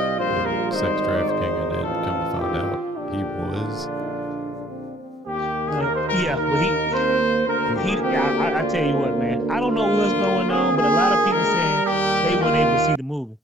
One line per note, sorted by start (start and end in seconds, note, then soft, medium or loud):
0.00 0.20 C2 medium
0.00 0.18 G3 medium
0.00 0.77 F4 medium
0.00 0.19 D#5 loud
0.18 0.75 A#1 medium
0.18 1.31 G3 medium
0.18 0.76 F4 medium
0.18 0.47 C5 loud
0.45 0.70 A#4 loud
0.71 1.86 G#1 medium
0.71 1.57 D#4 loud
0.71 1.17 C5 loud
0.75 1.29 D#4 medium
1.16 1.30 D5 medium
1.29 1.86 G#3 medium
1.29 1.86 D#4 medium
1.29 1.70 C5 medium
1.70 1.83 C5 medium
1.83 2.69 A1 medium
1.83 2.12 F3 medium
1.83 2.42 F4 medium
1.83 3.00 F4 medium
1.83 2.39 A4 loud
2.12 2.25 F3 medium
2.39 2.76 D#3 medium
2.39 2.77 C4 medium
2.39 2.76 G4 medium
2.95 4.94 A#1 medium
2.95 4.94 D3 medium
2.95 4.94 D4 medium
2.95 3.50 D4 medium
2.95 3.57 G4 medium
3.55 3.96 D4 medium
3.55 4.98 F4 medium
3.99 4.14 D#4 medium
4.13 4.55 D4 medium
4.56 4.69 D4 medium
4.70 4.97 C4 medium
4.99 5.25 C4 medium
5.25 7.43 D#2 medium
5.25 6.33 A#3 medium
5.25 5.69 G4 loud
5.25 5.69 G4 medium
5.67 5.82 G#4 loud
5.67 5.81 G#4 medium
5.81 5.94 A#4 medium
5.81 5.95 A#4 loud
5.95 6.08 C5 medium
5.95 6.11 C5 medium
6.08 6.21 A#4 loud
6.08 6.36 A#4 medium
6.36 7.45 A#3 medium
6.36 6.88 D#4 medium
6.36 6.91 A#4 loud
6.36 6.95 A#4 loud
6.92 7.20 C4 medium
6.92 7.47 C5 loud
6.92 7.48 C5 loud
7.19 7.49 A#3 medium
7.47 11.56 D2 medium
7.47 8.56 A#3 medium
7.47 8.03 D4 medium
7.47 7.75 A#4 medium
7.47 7.75 A#4 loud
7.75 7.91 G4 loud
7.75 7.89 G4 medium
7.89 8.02 G#4 medium
8.02 8.30 C4 medium
8.02 8.60 G4 loud
8.02 8.57 G4 medium
8.31 8.43 A#3 medium
8.58 9.53 A#3 medium
8.58 8.88 D4 medium
8.58 9.40 F4 medium
8.58 9.41 F4 medium
8.86 9.12 C4 medium
9.13 9.43 A#3 medium
9.42 10.24 D4 loud
9.66 10.76 A#3 loud
9.66 10.51 F4 loud
9.66 10.46 F4 loud
10.25 10.51 A#3 medium
10.49 10.80 C4 medium
10.49 10.76 G#4 loud
10.49 10.77 G#4 loud
10.77 11.33 A#3 medium
10.77 11.33 G#4 loud
10.77 11.35 G#4 loud
11.31 11.60 G#3 medium
11.31 11.68 A#3 medium
11.31 11.85 A#4 loud
11.31 11.88 A#4 loud
11.61 12.41 G3 loud
11.85 12.95 D#2 medium
11.85 12.93 A#3 loud
11.85 12.43 G4 loud
11.85 12.40 G4 loud
12.41 12.78 A#3 loud
12.41 12.95 F4 loud